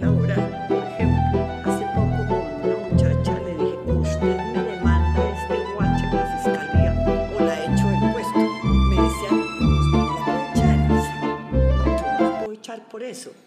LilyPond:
<<
  \new Staff \with { instrumentName = "Violin section" } { \time 3/4 \key e \minor \tempo 4 = 186 b'8 d''8 e''8 g''8 fis''8 e''8 | a''8 g''8 e''8 fis''8 fis''8 g''8 | e''8 fis''8 e''4 e''4 | c''2~ c''8 r8 |
b'8 dis''8 fis''8 a''8 g''8 fis''8 | b''8 a''8 fis''8 a''8 a''8 b''8 | g''8 a''8 g''4 g''4 | e''2~ e''8 g''8 |
\key a \minor a''4. b''8 c'''4 | d'''4. c'''8 e'''4 | d'''4. b''8 a''4 | f''4 a''4 r4 |
c''8 d''8 e''8 g''8 f''8 e''8 | }
  \new Staff \with { instrumentName = "Violin section" } { \time 3/4 \key e \minor r4 <g' b'>4 <g' b'>4 | r4 <g' b'>4 <g' b'>4 | r4 a'4 a'4 | r4 a'4 a'4 |
r4 <a' b'>4 <a' b'>4 | r4 <a' b'>4 <a' b'>4 | r4 <g' b'>4 <g' b'>4 | r4 <g' b'>4 <g' b'>4 |
\key a \minor r4 <e' a'>4 <e' a'>4 | r4 <e' a'>4 <e' a'>4 | r4 <f' a'>4 <f' a'>4 | r4 <f' a'>4 <f' a'>4 |
r4 <e' c''>4 <e' c''>4 | }
  \new Staff \with { instrumentName = "Viola section" } { \time 3/4 \key e \minor r4 <g e'>4 <g e'>4 | r4 <g e'>4 <g e'>4 | r4 <fis fis'>4 <fis fis'>4 | r4 <fis fis'>4 <fis fis'>4 |
r4 <fis fis'>4 <fis fis'>4 | r4 <fis fis'>4 <fis fis'>4 | r4 <g e'>4 <g e'>4 | r4 <g e'>4 <g e'>4 |
\key a \minor r4 <a e'>4 <a e'>4 | r4 <a e'>4 <a e'>4 | r4 <a d'>4 <a d'>4 | r4 <a d'>4 <a d'>4 |
r4 <a e'>4 <a e'>4 | }
  \new Staff \with { instrumentName = "Cello section" } { \clef bass \time 3/4 \key e \minor e,4 r2 | e,4 r2 | e,4 r2 | e,4 r2 |
dis,4 r2 | dis,4 r2 | e,4 r2 | e,4 r2 |
\key a \minor c,4 r2 | c,4 r2 | d,4 r2 | d,4 r2 |
c,4 r2 | }
  \new Staff \with { instrumentName = "Double bass section" } { \clef bass \time 3/4 \key e \minor e,,4 r2 | e,,4 r2 | e,,4 r2 | e,,4 r2 |
dis,4 r2 | dis,4 r2 | e,,4 r2 | e,,4 r2 |
\key a \minor c,4 r2 | c,4 r2 | d,4 r2 | d,4 r2 |
c,4 r2 | }
>>